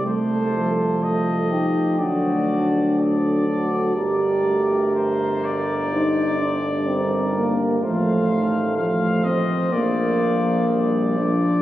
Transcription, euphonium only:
\new Staff \with { instrumentName = "Euphonium" } { \time 4/4 \key g \minor \tempo 4 = 62 a4. ees'8 d'4. fis'8 | g'4. r8 ees'8 d'8 c'8 bes8 | a4. c'8 bes4. d'8 | }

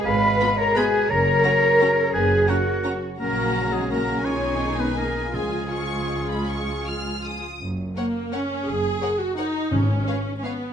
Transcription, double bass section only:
\new Staff \with { instrumentName = "Double bass section" } { \clef bass \time 3/4 \key fis \major \tempo 4 = 168 aes,,4 r2 | fis,,4 r2 | fis,,4 r2 | ais,,2. |
b,,2. | cis,2.~ | cis,2~ cis,8 r8 | fis,,4 r2 |
fis,,4 r2 | gis,,4 r2 | }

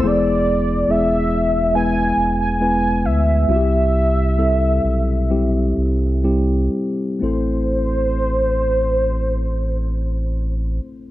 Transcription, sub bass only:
\new Staff \with { instrumentName = "Sub bass" } { \clef bass \time 4/4 \key a \minor \tempo 4 = 65 e,,4 e,,4. e,,4 d,8 | c,4. b,,4 c,4 r8 | a,,1 | }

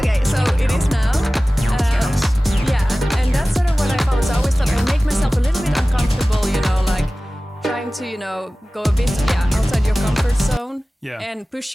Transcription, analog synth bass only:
\new Staff \with { instrumentName = "Analog synth bass" } { \clef bass \time 4/4 \key g \minor \tempo 4 = 136 r8 g,8 r8 bes,,8 r8 c,8 r8 f,,8 | r8 g,,8 r8 f,,8 r8 g,,8 r8 d,,8 | r8 g,8 r8 bes,,8 r8 c,8 r8 f,,8 | r8 g,,8 r8 f,,8 r8 g,,8 r8 d,,8 |
r1 | r8 g,,8 r8 f,,8 r8 g,,8 r8 d,,8 | }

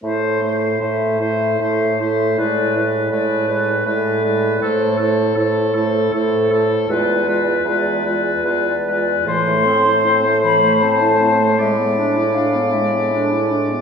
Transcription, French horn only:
\new Staff \with { instrumentName = "French horn" } { \clef bass \time 3/4 \key a \minor \tempo 4 = 78 a8 a8 a8 a8 a8 a8 | gis8 gis8 gis8 gis8 gis8 gis8 | a8 a8 a8 a8 a8 a8 | gis8 gis8 gis8 gis8 gis8 gis8 |
a2. | gis2. | }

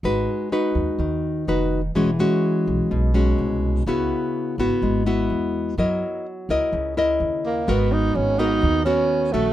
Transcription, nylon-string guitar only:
\new Staff \with { instrumentName = "Nylon-string guitar" } { \time 4/4 \key gis \minor \tempo 4 = 126 << { <dis' fis' b'>4 <dis' fis' b'>2 <dis' fis' b'>8 r8 | <gis cis' fis'>8 <gis cis' fis'>2 <gis cis' fis'>4. | <b e' fis'>4. <b e' fis'>4 <b e' fis'>4. | <e' ais' dis''>4 r8 <e' ais' dis''>4 <e' ais' dis''>4. |
<b fis' ais'>4. <b fis' ais'>4 <b fis' ais'>4 <a cis' fis'>8 | } \\ { gis2 dis2 | e2 b,2 | cis2 gis2 | fis2 cis2 |
gis2 dis2 | } >> }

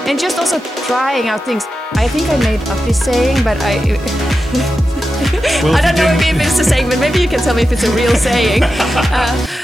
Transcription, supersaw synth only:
\new Staff \with { instrumentName = "Supersaw synth" } { \time 4/4 \key cis \minor \tempo 4 = 127 <b dis' fis' dis''>8. <b dis' fis' b' fis''>8. <b dis' fis' b' dis''>8 r2 | <cis' e' gis' cis'' e''>8. <cis' e' gis' cis'' fis''>8. <cis' e' gis' cis'' e''>8 <cis' gis' cis''>8 <cis' e' gis' cis'' fis''>8. <cis' e' gis' cis'' fis''>8. | <e' gis' cis'' e''>8. <cis' e' gis' cis'' fis''>8. <cis' e' gis' cis'' e''>8 <cis' e' gis' cis'' e''>8 <cis' e' gis' cis'' fis''>8. <cis' e' gis' cis'' fis''>8. | <b dis' fis' b' dis''>8. <b dis' fis' b' fis''>8. <b dis' fis' b' dis''>8 <b b'>8 <b dis' fis' b' fis''>8. <b dis' fis' b' fis''>8. |
<b dis' fis' b' dis''>8. <b dis' fis' b' fis''>8. <b dis' fis' b' dis''>8 <b dis' b' dis''>8 <b dis' fis' b' fis''>8. <b dis' fis' b' fis''>8. | }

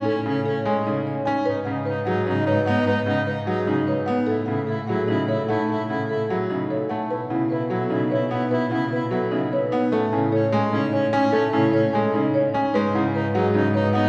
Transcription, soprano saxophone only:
\new Staff \with { instrumentName = "Soprano saxophone" } { \time 7/8 \key b \mixolydian \tempo 4 = 149 cis'8 cis'8 cis'8 cis'8 cis'8 cis'8 r8 | dis'8 dis'8 dis'8 dis'8 dis'8 dis'8 dis'8 | dis'8 dis'8 dis'8 dis'8 dis'8 dis'8 r8 | e'8 e'8 e'8 e'8 e'8 e'8 e'8 |
e'8 e'8 e'8 e'8 e'8 e'8 r8 | e'8 e'8 e'8 e'8 e'8 e'8 e'8 | e'8 e'8 e'8 e'8 e'8 e'8 r8 | cis'8 cis'8 cis'8 cis'8 cis'8 cis'8 cis'8 |
cis'8 cis'8 cis'8 cis'8 cis'8 cis'8 r8 | dis'8 dis'8 dis'8 dis'8 dis'8 dis'8 dis'8 | }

